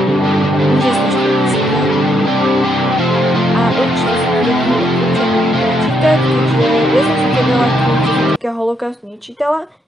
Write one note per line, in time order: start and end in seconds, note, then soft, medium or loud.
0.07 0.80 G2 medium
0.07 0.80 D3 medium
0.07 0.44 G3 medium
0.07 0.44 C4 medium
0.07 0.43 D4 medium
0.07 0.42 G4 medium
0.43 0.79 G3 medium
0.43 0.80 C4 medium
0.43 0.80 D4 medium
0.43 0.81 G4 medium
0.80 1.17 G3 medium
0.80 1.17 C4 medium
0.80 1.15 D4 medium
0.80 1.15 G4 medium
1.16 1.53 G3 medium
1.16 1.53 C4 medium
1.16 1.53 D4 medium
1.16 1.53 G4 medium
1.53 2.25 G2 medium
1.53 2.25 D3 loud
1.53 1.90 G3 medium
1.53 1.90 C4 loud
1.53 1.88 D4 loud
1.53 1.88 G4 loud
1.89 2.24 G3 medium
1.89 2.26 C4 medium
1.89 2.26 D4 medium
1.89 2.27 G4 medium
2.25 2.63 G3 medium
2.25 2.64 C4 medium
2.25 2.63 D4 medium
2.25 2.62 G4 medium
2.63 2.97 G3 medium
2.63 2.99 C4 medium
2.63 2.97 D4 medium
2.63 2.96 G4 medium
2.98 3.70 F2 medium
2.98 3.70 C3 medium
2.98 3.34 F3 medium
2.98 3.34 A3 medium
2.98 3.34 C4 loud
2.98 3.33 F4 loud
3.34 3.69 F3 medium
3.34 3.70 A3 medium
3.34 3.71 C4 medium
3.34 3.71 F4 medium
3.70 4.06 F3 medium
3.70 4.06 A3 medium
3.70 4.06 C4 medium
3.70 4.05 F4 medium
4.06 4.43 F3 medium
4.06 4.43 A3 medium
4.06 4.43 C4 medium
4.06 4.44 F4 medium
4.43 5.15 F2 medium
4.43 5.15 C3 loud
4.43 4.79 F3 medium
4.43 4.79 A3 loud
4.43 4.78 C4 loud
4.43 4.77 F4 loud
4.78 5.14 F3 medium
4.78 5.14 A3 medium
4.78 5.15 C4 medium
4.78 5.16 F4 medium
5.15 5.53 F3 medium
5.15 5.52 A3 medium
5.15 5.52 C4 medium
5.15 5.51 F4 medium
5.52 5.86 F3 medium
5.52 5.86 A3 medium
5.52 5.86 C4 medium
5.52 5.85 F4 medium
5.88 6.59 C3 loud
5.88 6.59 D#3 medium
5.88 6.25 G3 medium
5.88 6.24 C4 medium
5.88 6.23 G4 loud
6.24 6.60 G3 medium
6.24 6.60 C4 medium
6.24 6.61 G4 medium
6.61 7.32 D#3 medium
6.61 6.97 G3 medium
6.61 6.97 C4 medium
6.61 6.96 G4 medium
6.97 7.32 G3 medium
6.97 7.32 C4 medium
6.97 7.33 G4 medium
7.33 8.04 C3 medium
7.33 8.03 D#3 loud
7.33 7.69 G3 loud
7.33 7.68 C4 loud
7.33 7.67 G4 loud
7.68 8.04 G3 medium
7.68 8.04 C4 medium
7.68 8.05 G4 medium
8.04 8.36 D#3 medium
8.04 8.36 G3 medium
8.04 8.36 C4 medium
8.04 8.36 G4 medium